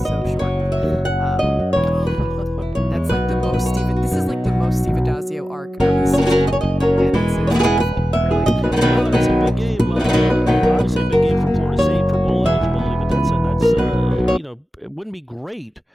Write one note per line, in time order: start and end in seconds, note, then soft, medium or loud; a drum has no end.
0.00 0.40 B2 medium
0.00 0.23 F#3 soft
0.00 0.40 D#4 soft
0.00 0.39 F#4 soft
0.05 0.23 G#1 medium
0.05 0.40 D#5 medium
0.24 0.40 F#1 medium
0.24 0.40 F#3 soft
0.39 0.79 F#1 medium
0.39 1.76 F#3 medium
0.39 1.08 C#5 medium
0.60 1.58 F#4 soft
0.72 1.05 E5 medium
0.83 0.94 D#2 medium
0.92 1.37 F#1 medium
1.05 1.39 F#5 medium
1.39 1.58 C#2 medium
1.39 1.72 D#5 medium
1.59 1.74 F#2 medium
1.59 1.74 F#4 soft
1.73 2.14 E1 medium
1.73 3.09 E3 medium
1.73 2.06 C#5 medium
2.07 2.75 B4 medium
2.18 2.27 C#2 medium
2.27 2.72 E1 medium
2.62 3.10 E4 soft
2.75 2.92 B1 medium
2.75 3.09 C#5 medium
2.94 3.09 E2 medium
2.94 3.10 G#3 soft
3.09 3.48 B1 medium
3.09 4.44 B2 medium
3.09 3.43 B4 medium
3.29 4.12 D#4 soft
3.29 3.95 F#4 soft
3.43 3.53 D#5 medium
3.53 3.61 G#1 medium
3.53 3.65 B4 medium
3.61 4.06 B1 medium
3.66 3.77 C#5 medium
3.77 5.79 B4 medium
3.96 4.44 F#4 soft
4.12 4.27 F#2 medium
4.12 4.44 D#4 soft
4.29 4.44 B2 medium
4.29 5.79 F#3 soft
4.45 4.83 B1 medium
4.45 5.11 B2 medium
4.45 4.63 F#4 soft
4.63 5.11 D#4 soft
4.63 5.11 F#4 soft
4.87 4.96 G#1 medium
4.96 5.11 B1 medium
5.80 6.02 F#1 medium
5.80 6.15 F#3 medium
5.80 6.16 C#4 medium
5.80 6.16 F#4 medium
5.80 6.13 A#4 medium
6.05 6.57 F#1 medium
6.13 6.20 F#3 soft
6.13 6.18 C#5 medium
6.18 6.24 F#3 medium
6.18 6.21 C#4 medium
6.18 6.21 F#4 medium
6.18 6.22 A#4 medium
6.22 6.29 F#3 medium
6.22 6.25 C#4 medium
6.22 6.25 F#4 medium
6.22 6.26 A#4 medium
6.27 6.46 F#3 medium
6.27 6.30 C#4 medium
6.27 6.30 F#4 medium
6.27 6.30 A#4 medium
6.31 6.46 C#4 medium
6.31 6.47 F#4 medium
6.31 6.47 A#4 medium
6.47 6.52 D#5 loud
6.47 muted nylon-string guitar stroke medium
6.53 6.60 C#5 medium
6.61 7.08 F#1 medium
6.61 6.80 D#5 medium
6.80 6.96 F#3 medium
6.80 6.97 C#4 medium
6.80 6.97 F#4 medium
6.80 6.96 A#4 medium
6.80 6.97 C#5 medium
6.98 7.14 C#4 soft
6.98 7.14 F#4 soft
6.98 7.13 A#4 medium
7.13 7.36 E1 medium
7.13 7.62 E3 medium
7.13 7.49 G#3 medium
7.38 7.90 E1 medium
7.47 7.53 G#3 soft
7.47 7.54 B3 medium
7.47 7.54 E4 medium
7.47 7.55 G#4 medium
7.47 7.51 C#5 medium
7.54 7.58 G#3 medium
7.54 7.58 B3 medium
7.54 7.59 E4 medium
7.54 7.59 G#4 medium
7.59 7.62 G#3 medium
7.59 7.63 B3 medium
7.59 7.63 E4 medium
7.59 7.63 G#4 medium
7.63 7.79 E3 medium
7.63 7.79 G#3 medium
7.63 7.79 B3 medium
7.63 7.80 E4 medium
7.63 7.80 G#4 medium
7.80 8.11 B4 medium
7.80 muted nylon-string guitar stroke medium
7.97 8.41 E1 medium
8.13 8.30 G#3 medium
8.13 8.30 B3 medium
8.13 8.48 E5 loud
8.31 8.47 B3 soft
8.31 8.47 E4 soft
8.31 8.46 G#4 medium
8.46 8.69 B1 medium
8.46 8.63 D#5 loud
8.46 muted nylon-string guitar stroke medium
8.64 8.71 F#3 soft
8.64 8.71 B3 medium
8.64 8.71 D#4 soft
8.64 8.72 B4 medium
8.71 9.23 B1 medium
8.71 8.75 D#3 soft
8.71 8.76 F#3 medium
8.71 8.76 B3 medium
8.71 8.76 D#4 medium
8.71 8.76 B4 medium
8.76 8.80 D#3 medium
8.76 8.80 F#3 medium
8.76 8.81 B3 medium
8.76 8.80 D#4 medium
8.76 8.81 B4 medium
8.81 8.97 B2 medium
8.81 8.97 D#3 medium
8.81 8.97 F#3 medium
8.81 8.97 B3 medium
8.81 8.96 D#4 medium
8.81 8.96 B4 loud
8.97 9.13 F#3 soft
8.97 9.13 B3 soft
8.97 9.13 D#4 medium
8.97 9.05 B4 medium
9.05 9.12 E5 medium
9.12 9.46 B2 medium
9.12 9.46 D#3 medium
9.12 9.46 F#3 medium
9.12 9.46 B3 medium
9.12 9.46 D#4 medium
9.12 9.47 B4 loud
9.12 9.48 D#5 medium
9.29 9.74 B1 medium
9.47 muted nylon-string guitar stroke medium
9.79 10.02 B1 medium
9.79 9.95 B4 medium
9.79 muted nylon-string guitar stroke medium
9.96 10.03 D#3 medium
9.96 10.00 F#3 soft
9.96 9.99 B3 medium
9.96 9.99 D#4 soft
9.96 10.00 B4 medium
10.00 10.56 B1 medium
10.00 10.07 D#3 medium
10.00 10.07 F#3 medium
10.00 10.04 D#4 medium
10.00 10.04 B4 medium
10.04 10.08 B3 medium
10.04 10.08 D#4 medium
10.04 10.09 B4 medium
10.09 10.12 D#3 medium
10.09 10.12 F#3 medium
10.09 10.13 B3 medium
10.09 10.13 D#4 medium
10.09 10.13 B4 medium
10.13 10.29 B2 medium
10.13 10.29 D#3 medium
10.13 10.29 F#3 medium
10.13 10.29 B3 medium
10.13 10.29 D#4 medium
10.13 10.29 B4 medium
10.30 10.46 F#3 soft
10.30 10.46 B3 soft
10.30 10.46 D#4 soft
10.30 10.46 B4 medium
10.46 10.79 B2 medium
10.46 10.79 D#3 medium
10.46 10.79 F#3 medium
10.46 10.79 B3 medium
10.46 10.63 D#4 medium
10.46 10.77 B4 medium
10.63 11.07 B1 medium
10.63 10.81 A#4 medium
10.79 10.81 B4 medium
10.79 muted nylon-string guitar stroke medium
10.96 11.13 B4 medium
11.12 11.27 F#1 medium
11.12 12.44 F#3 medium
11.12 12.12 A#4 medium
11.29 11.51 F#1 medium
11.29 11.45 A#3 soft
11.47 12.44 A#3 medium
11.54 11.76 F#1 medium
11.78 11.93 D#2 medium
11.78 12.45 C#5 loud
11.95 12.25 F#1 medium
12.13 12.44 F#4 soft
12.28 12.43 B1 medium
12.45 12.60 E1 medium
12.45 13.76 E3 medium
12.45 12.78 B3 soft
12.45 12.61 E4 soft
12.45 12.62 G#4 soft
12.45 13.45 E5 loud
12.61 12.84 E1 medium
12.61 13.76 E4 soft
12.61 13.11 G#4 soft
12.79 14.10 B3 medium
12.86 13.08 E1 medium
13.10 13.26 C#2 medium
13.10 13.61 B4 medium
13.27 13.57 E1 medium
13.61 13.76 A#1 medium
13.61 13.79 A#4 medium
13.77 13.92 B1 medium
13.77 14.38 B2 medium
13.77 14.28 B4 medium
13.93 14.16 B1 medium
14.11 14.38 F#3 medium
14.19 14.38 B1 medium
14.28 14.38 C#5 medium